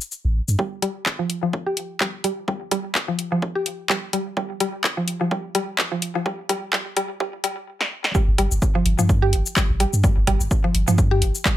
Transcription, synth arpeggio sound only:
0.59 0.63 G3 medium
0.82 0.85 G3 loud
1.19 1.22 F3 medium
1.43 1.46 F3 medium
1.66 1.70 G4 medium
2.01 2.05 G3 medium
2.24 2.28 G3 medium
2.48 2.52 G3 medium
2.72 2.74 G3 loud
3.08 3.11 F3 medium
3.32 3.35 F3 medium
3.55 3.59 G4 medium
3.90 3.94 G3 medium
4.13 4.17 G3 medium
4.37 4.41 G3 medium
4.60 4.63 G3 loud
4.97 5.00 F3 medium
5.21 5.24 F3 medium
5.31 5.35 G3 medium
5.55 5.57 G3 loud
5.92 5.95 F3 medium
6.15 6.18 F3 medium
6.26 6.30 G3 medium
6.49 6.52 G3 loud
6.73 6.77 G3 medium
6.97 6.99 G3 loud
7.20 7.24 G3 medium
7.44 7.48 G3 medium
8.15 8.19 G3 medium
8.38 8.41 G3 loud
8.75 8.78 F3 medium
8.99 9.02 F3 medium
9.22 9.26 G4 medium
9.57 9.60 G3 medium
9.80 9.84 G3 medium
10.04 10.08 G3 medium
10.27 10.30 G3 loud
10.64 10.67 F3 medium
10.88 10.91 F3 medium
11.11 11.14 G4 medium
11.45 11.49 G3 medium

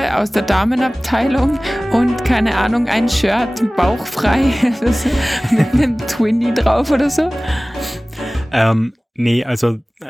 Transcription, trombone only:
1.23 1.41 D4 medium
1.40 1.67 E4 loud
1.66 2.10 G4 loud
2.09 2.28 F#4 loud
2.26 2.54 G4 loud
2.53 2.71 F#4 loud
2.70 3.39 D4 medium
3.56 3.73 A4 loud
3.71 3.87 G4 loud
3.85 3.99 F#4 loud
3.99 4.13 F#4 medium
4.13 4.29 A4 loud
4.27 4.44 F#4 loud
4.42 4.58 E4 loud
4.57 4.73 D4 medium
4.71 4.88 C#4 medium
4.86 5.00 B3 medium
5.01 5.28 A3 medium

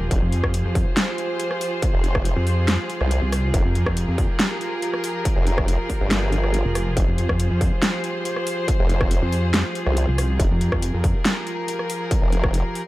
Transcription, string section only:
0.00 12.87 F3 medium
0.00 12.87 F4 medium
0.00 12.87 G4 medium
0.00 12.87 G#4 medium
0.11 3.53 C5 medium
3.54 6.96 A#4 medium
6.97 10.38 C5 medium
10.40 12.87 A#4 medium

